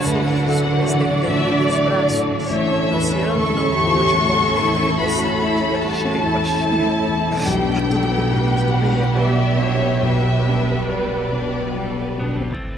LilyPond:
<<
  \new Staff \with { instrumentName = "Violin section" } { \time 3/4 \key g \lydian \tempo 4 = 72 fis''4. e''8 d''8 r8 | e''4 cis'''2 | b''4 a''2 | g''4. fis''8 e''4 |
e''4 d''4. r8 | }
  \new Staff \with { instrumentName = "Viola section" } { \time 3/4 \key g \lydian b'8 a'8 d''2 | cis''8 b'8 a'8 g'8 fis'8 e'8 | fis'8 e'8 fis'8 e'4. | g'8 a'8 b'4 d''8 cis''8 |
b'2~ b'8 r8 | }
  \new Staff \with { instrumentName = "Violin section" } { \time 3/4 \key g \lydian << { fis'2. | a'2.~ | a'2. | g'2.~ |
g'2~ g'8. r16 | } \\ { a16 d'16 a16 d'16 a16 d'16 a16 d'16 a16 d'16 a16 d'16 | a16 cis'16 e'16 cis'16 a16 cis'16 e'16 cis'16 a16 cis'16 e'16 cis'16 | a16 cis'16 e'16 cis'16 a16 cis'16 e'16 cis'16 a16 cis'16 e'16 cis'16 | g16 b16 d'16 b16 g16 b16 d'16 b16 g16 b16 d'16 b16 |
g16 b16 d'16 b16 g16 b16 d'16 b16 g16 b16 d'16 b16 | } >> }
  \new Staff \with { instrumentName = "Harp" } { \time 3/4 \key g \lydian <d fis d'>2. | <a, a cis' e'>2.~ | <a, a cis' e'>2. | <b, g d' g'>2.~ |
<b, g d' g'>2. | }
  \new Staff \with { instrumentName = "Cello section" } { \clef bass \time 3/4 \key g \lydian d2. | a,2.~ | a,2. | b,2.~ |
b,2~ b,8. r16 | }
  \new Staff \with { instrumentName = "Grand piano" } { \clef bass \time 3/4 \key g \lydian <d, a,>8 fis8 e8 a,8 fis8 a,8 | a,,8 e,8 d,8 e,8 a8 e,8 | a,,8 a8 g8 e,8 a8 e,8 | b,,8 b,8 a,8 b,8 g8 b,8 |
b,,8 g8 g8 b,8 g8 b,8 | }
>>